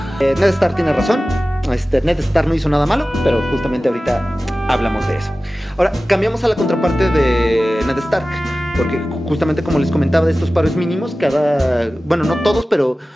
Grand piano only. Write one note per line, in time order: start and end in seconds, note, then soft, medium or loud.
0.00 1.31 F#3 medium
0.00 0.98 A3 soft
0.00 0.98 C4 soft
0.00 1.30 E4 soft
0.00 1.30 A4 medium
0.98 1.25 G3 medium
0.98 1.25 A3 medium
0.98 1.26 C4 soft
0.98 1.26 D#4 soft
0.98 1.26 F5 medium
3.13 3.70 E3 medium
3.13 3.70 G3 medium
3.13 3.70 B3 soft
3.13 3.71 D4 soft
3.13 3.71 F#4 medium
6.57 7.75 F3 medium
6.57 7.75 A3 medium
6.57 7.75 B3 medium
6.57 7.75 D4 medium
6.57 7.76 E4 medium
8.75 9.34 E3 medium
8.75 9.33 F3 medium
8.75 9.33 G#3 medium
8.75 9.33 B3 soft
8.75 9.34 D4 medium
9.68 10.64 F3 medium
9.68 10.65 G#3 soft
9.68 10.64 B3 soft
9.68 10.65 D4 medium
9.68 10.65 E4 medium
10.65 11.22 G3 soft
10.65 11.22 A3 soft
10.65 11.22 B3 soft
10.65 11.23 C4 soft
10.65 11.23 E4 medium
12.22 12.50 G3 medium
12.22 12.49 A3 soft
12.22 12.50 B3 medium
12.22 12.50 C4 soft
12.22 12.50 E4 medium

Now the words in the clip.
Eh, Ned Stark tiene razón. Este, Ned Stark no hizo nada malo, pero justamente ahorita hablamos de eso. Ahora, cambiamos a la contraparte de Ned Stark, porque justamente como les comentaba de estos paros mínimos, cada, bueno, no todos, pero